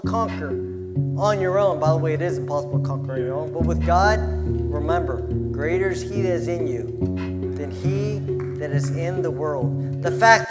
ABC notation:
X:1
M:4/4
L:1/8
Q:1/4=69
K:F#
V:1 name="Felt piano"
F,, F C, F C, F C, F | D,, F A,, F A,, F A,, F | F,, F C, F C, F C, F |]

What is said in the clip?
conquer on your own. By the way, it is impossible to conquer on your own. But with God, remember, greater is He that is in you than He that is in the world. The fact